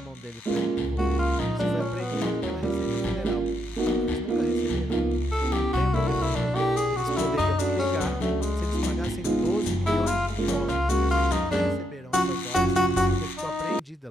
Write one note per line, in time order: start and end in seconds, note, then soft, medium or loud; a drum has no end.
0.15 high conga soft
0.15 long guiro medium
0.36 high conga soft
0.45 0.82 G#3 loud
0.45 0.82 A#3 medium
0.45 0.83 C#4 medium
0.45 0.83 F4 loud
0.56 high conga medium
0.56 short guiro medium
0.77 1.35 C#2 medium
0.77 high conga soft
0.77 short guiro medium
0.97 1.41 G#3 medium
0.97 1.41 A#3 medium
0.97 1.42 C#4 medium
0.97 1.42 F4 medium
0.97 1.17 F#4 medium
0.97 high conga soft
0.97 long guiro medium
1.19 1.40 F4 medium
1.39 2.36 A#1 medium
1.39 1.58 D#4 medium
1.39 high conga medium
1.39 short guiro medium
1.59 1.80 G#3 medium
1.59 1.80 A#3 medium
1.59 1.81 C#4 medium
1.59 1.81 D4 medium
1.59 1.81 F4 medium
1.59 high conga medium
1.59 short guiro medium
1.80 2.02 C#4 medium
1.80 high conga soft
1.80 long guiro medium
2.00 2.23 B3 medium
2.00 high conga soft
2.11 2.48 G#3 medium
2.11 2.48 A#3 medium
2.11 2.48 C#4 medium
2.11 2.48 E4 medium
2.21 2.42 G#3 medium
2.21 high conga loud
2.21 short guiro medium
2.42 2.81 D#2 medium
2.42 2.64 F#3 medium
2.42 high conga soft
2.42 short guiro medium
2.62 3.06 G3 medium
2.62 3.46 G3 medium
2.62 3.07 A#3 medium
2.62 3.07 C#4 medium
2.62 3.07 F4 medium
2.62 high conga soft
2.62 low conga medium
2.62 long guiro medium
2.83 3.03 A#1 medium
2.83 high conga soft
3.04 4.02 G#1 medium
3.04 high conga medium
3.04 short guiro medium
3.25 3.46 G3 loud
3.25 3.46 A#3 medium
3.25 3.46 C#4 medium
3.25 3.47 F4 loud
3.25 high conga soft
3.25 short guiro medium
3.46 high conga soft
3.46 long guiro medium
3.66 high conga soft
3.76 4.13 A#3 loud
3.76 4.13 B3 medium
3.76 4.13 D#4 loud
3.76 4.14 F#4 loud
3.86 high conga loud
3.86 short guiro medium
4.07 4.66 D#2 loud
4.07 high conga soft
4.07 short guiro medium
4.28 4.72 A#3 loud
4.28 4.72 B3 loud
4.28 4.72 D#4 medium
4.28 4.73 F4 loud
4.28 high conga soft
4.28 long guiro medium
4.49 high conga soft
4.69 5.67 C#2 medium
4.69 high conga medium
4.69 short guiro medium
4.89 5.11 A#3 medium
4.89 5.11 B3 medium
4.89 5.12 D#4 medium
4.89 5.12 F4 loud
4.89 high conga medium
4.89 short guiro medium
5.11 high conga soft
5.11 long guiro medium
5.31 5.54 A4 medium
5.31 high conga soft
5.41 5.78 B3 medium
5.41 5.78 C#4 medium
5.41 5.79 E4 medium
5.41 5.79 G4 medium
5.52 5.72 G4 medium
5.52 high conga medium
5.52 short guiro medium
5.73 6.12 C2 medium
5.73 5.96 F#4 loud
5.73 high conga soft
5.73 short guiro medium
5.93 6.37 A#3 medium
5.93 6.37 D4 medium
5.93 6.38 E4 medium
5.93 6.09 E4 medium
5.93 6.38 A4 medium
5.93 high conga soft
5.93 low conga medium
5.93 long guiro medium
6.08 6.23 F#4 loud
6.14 6.34 C2 medium
6.22 6.36 E4 medium
6.35 7.32 B1 medium
6.35 6.57 D4 medium
6.35 high conga medium
6.35 short guiro medium
6.55 6.76 A#3 medium
6.55 6.77 D4 medium
6.55 6.77 E4 medium
6.55 6.78 G4 loud
6.55 6.77 A4 medium
6.55 short guiro medium
6.76 6.98 G#4 medium
6.76 high conga soft
6.76 long guiro medium
6.76 maracas medium
6.96 7.18 F#4 medium
6.96 high conga soft
6.96 maracas soft
7.06 7.43 A3 medium
7.06 7.44 C#4 medium
7.06 7.44 D4 medium
7.06 7.44 F#4 loud
7.17 7.37 E4 medium
7.17 high conga loud
7.17 short guiro medium
7.17 maracas medium
7.37 7.97 F#2 loud
7.37 7.61 D#4 medium
7.37 high conga soft
7.37 short guiro medium
7.37 maracas soft
7.58 8.02 A3 medium
7.58 8.03 C#4 medium
7.58 7.78 D4 medium
7.58 8.03 D4 medium
7.58 8.03 F#4 medium
7.58 high conga soft
7.58 long guiro medium
7.58 maracas medium
7.79 8.03 C#4 loud
7.79 high conga soft
7.79 maracas soft
8.00 8.98 C#2 medium
8.00 8.21 B3 medium
8.00 high conga medium
8.00 short guiro medium
8.00 maracas medium
8.20 8.41 A3 medium
8.20 8.43 A3 medium
8.20 8.42 C#4 medium
8.20 8.42 D4 medium
8.20 8.42 F#4 medium
8.20 high conga medium
8.20 short guiro medium
8.20 maracas soft
8.42 8.83 G#3 medium
8.42 high conga soft
8.42 long guiro medium
8.42 maracas medium
8.63 high conga soft
8.63 maracas soft
8.72 9.09 G#3 medium
8.72 9.09 B3 medium
8.72 9.09 D#4 medium
8.72 9.10 F4 medium
8.83 high conga loud
8.83 short guiro medium
8.83 maracas medium
9.03 9.42 G#1 loud
9.03 high conga soft
9.03 short guiro medium
9.03 maracas soft
9.24 9.68 G#3 loud
9.24 9.68 B3 loud
9.24 9.69 D#4 medium
9.24 9.69 F4 loud
9.24 high conga soft
9.24 low conga medium
9.24 long guiro medium
9.24 maracas medium
9.45 9.64 G#1 medium
9.45 maracas soft
9.66 10.63 F#1 medium
9.66 high conga medium
9.66 short guiro medium
9.66 maracas medium
9.86 10.07 G#3 medium
9.86 10.07 B3 medium
9.86 10.08 D#4 medium
9.86 10.08 E4 loud
9.86 10.08 G#4 medium
9.86 short guiro medium
9.86 maracas soft
10.07 10.28 F4 loud
10.07 high conga soft
10.07 long guiro medium
10.07 maracas medium
10.28 10.44 G#3 medium
10.28 high conga soft
10.28 maracas soft
10.37 10.74 G#3 medium
10.37 10.74 A#3 medium
10.37 10.74 C#4 medium
10.37 10.75 F4 loud
10.48 10.70 C#4 medium
10.48 high conga loud
10.48 short guiro medium
10.48 maracas medium
10.68 11.27 C#2 loud
10.68 10.91 F4 loud
10.68 high conga soft
10.68 short guiro medium
10.68 maracas soft
10.88 11.32 G#3 medium
10.88 11.33 A#3 medium
10.88 11.33 C#4 medium
10.88 11.10 F#4 loud
10.88 11.33 F#4 loud
10.88 high conga soft
10.88 long guiro medium
10.88 maracas medium
11.11 11.33 F4 loud
11.11 maracas soft
11.31 11.69 F#2 medium
11.31 11.51 D#4 medium
11.31 high conga medium
11.31 short guiro medium
11.31 maracas medium
11.51 11.72 G#3 medium
11.51 11.72 A#3 medium
11.51 11.73 C#4 medium
11.51 11.71 D4 loud
11.51 11.73 G#4 medium
11.51 high conga medium
11.51 short guiro medium
11.51 maracas soft
12.13 12.29 F#1 medium
12.13 12.27 C#4 loud
12.13 12.27 F4 medium
12.13 12.23 F#4 loud
12.13 12.27 F#4 medium
12.13 high conga loud
12.13 long guiro loud
12.13 maracas loud
12.54 12.71 F#1 loud
12.54 12.69 C#4 loud
12.54 12.69 F4 loud
12.54 12.65 F#4 loud
12.54 12.69 F#4 loud
12.54 high conga loud
12.54 long guiro loud
12.54 maracas loud
12.76 12.91 F#1 loud
12.76 12.89 C#4 loud
12.76 12.89 F4 medium
12.76 12.86 F#4 loud
12.76 12.89 F#4 loud
12.76 high conga loud
12.76 long guiro loud
12.76 maracas loud
12.96 13.12 F#1 loud
12.96 13.10 C#4 loud
12.96 13.10 F4 loud
12.96 13.10 F#4 medium
12.96 13.07 F#4 loud
12.96 high conga loud
12.96 long guiro loud
12.96 maracas loud
13.37 13.79 D#4 loud
13.37 high conga soft
13.37 maracas medium
13.58 high conga soft
13.58 maracas soft
13.68 13.79 G#3 medium
13.68 13.79 A#3 medium
13.68 13.79 C#4 medium
13.68 13.79 F4 medium